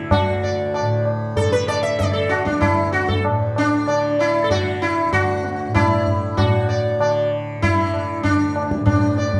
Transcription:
Already playing: D2 A2 D3 E4
0.11 F#4, tabla na, tabla ge
0.18 D2
0.43 D5
0.74 D5, tabla na
0.81 A2
1.05 tabla na
1.36 A4, tabla tin, tabla ge
1.41 D3
1.52 B4
1.68 D5, tabla na
1.83 E5
1.99 D3 D5, tabla tin, tabla ge
2.13 A4
2.29 F#4, tabla na
2.45 D4, tabla ke
2.61 D2 E4, tabla na, tabla ge
2.92 F#4, tabla te
3.08 A4, tabla ge
3.25 A2, tabla na
3.56 D4, tabla na
3.86 D3 D5, tabla na
4.19 E4 D5, tabla na
4.44 D3 A4
4.50 F#4 D5, tabla tin, tabla ge
4.82 E4
5.06 D2
5.13 F#4, tabla na, tabla ge
5.44 tabla te
5.67 A2
5.74 E4 D5, tabla na, tabla ge
6.07 tabla ge
6.37 A2 F#4, tabla na, tabla ge
6.69 D5
6.99 D3 D5, tabla na
7.58 D3
7.62 E4, tabla tin, tabla ge
7.94 tabla na
8.20 D2 D4, tabla tin, tabla ge
8.56 tabla na
8.71 tabla ke
8.80 A2
8.86 D4, tabla na, tabla ge
9.18 D5, tabla te
9.33 tabla ge

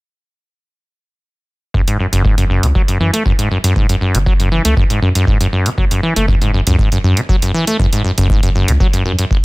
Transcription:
1.74 F#1 F#2, kick
1.88 G#2, closed hi-hat
1.99 F#2
2.13 F#1 F#2, closed hi-hat
2.25 G#2, kick
2.38 F#2, closed hi-hat
2.50 F#2
2.63 C#2 C#3, closed hi-hat
2.75 F#3, kick
2.88 F#2, closed hi-hat
3.00 F#2 E3
3.13 A3, closed hi-hat
3.26 F#2, kick
3.39 G#2, closed hi-hat
3.51 F#2
3.64 F#2, closed hi-hat
3.76 F#1 G#2, kick
3.89 F#2, closed hi-hat
4.01 F#2
4.14 F#1 C#3, closed hi-hat
4.26 F#3, kick
4.40 F#2, closed hi-hat
4.52 E3
4.65 C#2 A3, closed hi-hat
4.77 F#2, kick
4.90 G#2, closed hi-hat
5.02 F#2
5.15 F#2, closed hi-hat
5.27 kick
5.41 F#2, closed hi-hat
5.53 F#2
5.66 C#3, closed hi-hat
5.78 F#1 F#3, kick
5.91 F#2, closed hi-hat
6.03 E3
6.16 F#1 A3, closed hi-hat
6.28 F#2, kick
6.42 G#2, closed hi-hat
6.54 F#2
6.67 C#2 F#2, closed hi-hat
6.79 G#2, kick
6.92 F#2, closed hi-hat
7.04 F#2
7.17 C#3, closed hi-hat
7.29 F#3, kick
7.42 F#2, closed hi-hat
7.54 E3
7.67 A3, closed hi-hat
7.79 F#1 F#2, kick
7.93 G#2, closed hi-hat
8.04 F#2
8.18 F#1 F#2, closed hi-hat
8.30 kick
8.43 F#2, closed hi-hat
8.55 F#2
8.68 C#2 C#3, closed hi-hat
8.80 F#3, kick
8.93 F#2, closed hi-hat
9.05 F#2
9.19 F#2, closed hi-hat
9.31 F#1, kick

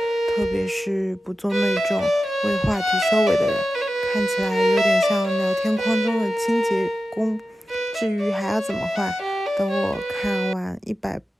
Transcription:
Already playing: A#4
1.52 B4
1.76 E5
2.02 D5
2.26 C#5
2.76 F#5
3.02 E5
3.27 D5
3.48 C#5
3.75 B4
3.81 C#5
3.88 B4
4.52 A#4
4.77 E5
5.03 D5
5.27 C#5
5.80 B4
6.07 A#4
7.69 B4
7.95 E5
8.19 D5
8.44 C#5
8.70 E5
8.96 F#5
9.22 G4
9.46 D5
9.71 C#5
9.96 B4

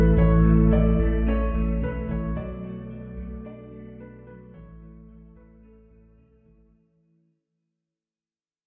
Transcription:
Already playing: A1 E3 A3 A4 B4 E5
0.17 A1 E3 C#5
0.44 A3
0.71 E3 D5
0.99 A1 A3
1.27 C#4 C#5
1.54 A1 A3
1.81 B1 C#4 B4
2.08 A1 E3 C#5
2.35 B1 F#3 B3 F#4 A4 D5
2.63 A3
2.90 F#3
3.17 B1 A3
3.45 D4 D5
3.72 A3
4.00 D4 B4
4.26 F#3 B4
4.53 A1 E3 A3 C#5 E5
4.81 A3
5.08 E3
5.35 A1 A3 B4
5.63 C#4 A4
5.90 A1 A3
6.18 B1 C#4
6.45 G#1 E3

